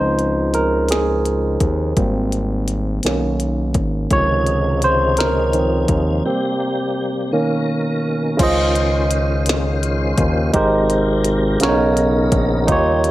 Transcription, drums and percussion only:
0.19 closed hi-hat
0.54 closed hi-hat
0.89 snare, closed hi-hat
1.26 closed hi-hat
1.60 kick, closed hi-hat
1.97 kick, closed hi-hat
2.32 closed hi-hat
2.68 closed hi-hat
3.03 snare, closed hi-hat
3.40 closed hi-hat
3.74 kick, closed hi-hat
4.11 kick, closed hi-hat
4.47 closed hi-hat
4.82 closed hi-hat
5.17 snare, closed hi-hat
5.53 closed hi-hat
5.88 kick, closed hi-hat
8.39 kick, closed hi-hat, crash
8.75 closed hi-hat
9.11 closed hi-hat
9.46 snare, closed hi-hat
9.83 closed hi-hat
10.18 kick, closed hi-hat
10.54 kick, closed hi-hat
10.90 closed hi-hat
11.25 closed hi-hat
11.60 snare, closed hi-hat
11.97 closed hi-hat
12.32 kick, closed hi-hat
12.68 kick, closed hi-hat
13.04 closed hi-hat

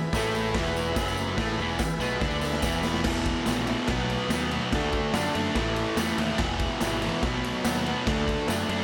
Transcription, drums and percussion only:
0.13 kick, snare, open hi-hat, tambourine
0.35 tambourine
0.46 tambourine
0.55 kick, snare, open hi-hat
0.66 tambourine
0.76 tambourine
0.87 tambourine
0.96 kick, snare, open hi-hat, tambourine
1.08 tambourine
1.17 tambourine
1.38 kick, snare, open hi-hat, tambourine
1.59 tambourine
1.69 tambourine
1.79 kick, snare, open hi-hat, tambourine
1.90 tambourine
2.01 tambourine
2.11 tambourine
2.21 kick, snare, tambourine
2.31 tambourine
2.41 snare, tambourine
2.52 snare, tambourine
2.62 kick, snare, tambourine
2.72 tambourine
2.83 snare, tambourine
2.94 snare
3.04 kick, snare, crash
3.26 kick, ride
3.46 snare, ride, tambourine
3.67 ride
3.88 kick, snare, ride
4.10 ride
4.30 snare, ride, tambourine
4.51 ride
4.73 kick, snare, ride
4.92 kick, ride
5.14 snare, ride, tambourine
5.35 ride
5.55 kick, snare, ride
5.76 ride
5.97 snare, ride, tambourine
6.18 ride
6.38 kick, snare, ride
6.59 kick, ride
6.81 snare, ride, tambourine
7.02 ride
7.23 kick, snare, ride
7.44 ride
7.65 snare, ride, tambourine
7.86 ride
8.07 kick, snare, ride
8.28 kick, ride
8.48 snare, ride, tambourine
8.69 ride

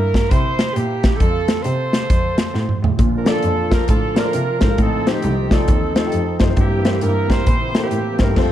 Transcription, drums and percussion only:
0.14 kick, snare, closed hi-hat
0.31 kick, closed hi-hat
0.59 snare, closed hi-hat
0.76 closed hi-hat
1.03 kick, snare, closed hi-hat
1.20 kick, closed hi-hat
1.48 snare, closed hi-hat
1.64 closed hi-hat
1.93 snare, closed hi-hat
2.10 kick, closed hi-hat
2.38 snare, closed hi-hat
2.55 snare
2.69 mid tom
2.84 floor tom
2.99 kick, closed hi-hat
3.26 snare, closed hi-hat
3.43 closed hi-hat
3.72 kick, snare, closed hi-hat
3.88 kick, closed hi-hat
4.16 snare, closed hi-hat
4.33 closed hi-hat
4.61 kick, snare, closed hi-hat
4.78 kick, closed hi-hat
5.07 snare, closed hi-hat
5.22 closed hi-hat
5.51 kick, snare, closed hi-hat
5.68 kick, closed hi-hat
5.96 snare, closed hi-hat
6.12 closed hi-hat
6.39 kick, snare, closed hi-hat
6.56 kick, closed hi-hat
6.85 snare, closed hi-hat
7.01 closed hi-hat
7.30 kick, snare, closed hi-hat
7.46 kick, closed hi-hat
7.75 snare, closed hi-hat
7.91 closed hi-hat
8.19 kick, snare, closed hi-hat
8.36 kick, snare, crash

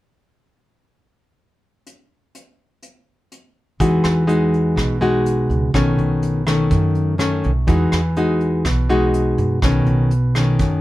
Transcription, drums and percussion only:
1.87 closed hi-hat
2.35 closed hi-hat
2.83 closed hi-hat
3.32 closed hi-hat
3.80 kick, closed hi-hat
4.04 cross-stick, closed hi-hat
4.29 closed hi-hat
4.54 closed hi-hat
4.77 kick, cross-stick, closed hi-hat
5.02 closed hi-hat
5.26 closed hi-hat
5.51 closed hi-hat
5.74 kick, cross-stick, closed hi-hat
5.99 closed hi-hat
6.23 closed hi-hat
6.47 cross-stick, closed hi-hat
6.71 kick, closed hi-hat
6.95 closed hi-hat
7.20 cross-stick, closed hi-hat
7.44 closed hi-hat
7.68 kick, closed hi-hat
7.92 cross-stick, closed hi-hat
8.16 closed hi-hat
8.40 closed hi-hat
8.65 kick, cross-stick, closed hi-hat
8.90 closed hi-hat
9.14 closed hi-hat
9.38 closed hi-hat
9.62 kick, cross-stick, closed hi-hat
9.86 closed hi-hat
10.11 closed hi-hat
10.35 cross-stick, closed hi-hat
10.59 kick, closed hi-hat

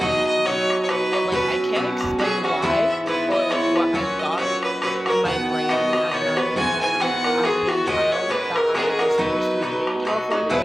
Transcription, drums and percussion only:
0.01 bodhran
0.46 bodhran
0.70 bodhran
0.89 bodhran
1.13 bodhran
1.23 bodhran
1.32 bodhran
1.76 bodhran
2.01 bodhran
2.20 bodhran
2.45 bodhran
2.54 bodhran
2.63 bodhran
3.07 bodhran
3.32 bodhran
3.51 bodhran
3.76 bodhran
3.85 bodhran
3.94 bodhran
4.38 bodhran
4.63 bodhran
4.82 bodhran
5.06 bodhran
5.16 bodhran
5.25 bodhran
5.69 bodhran
5.93 bodhran
6.12 bodhran
6.37 bodhran
6.47 bodhran
6.56 bodhran
7.00 bodhran
7.24 bodhran
7.44 bodhran
7.69 bodhran
7.78 bodhran
7.88 bodhran
8.31 bodhran
8.56 bodhran
8.75 bodhran
8.99 bodhran
9.10 bodhran
9.19 bodhran
9.63 bodhran
9.87 bodhran
10.07 bodhran
10.32 bodhran
10.42 bodhran
10.51 bodhran

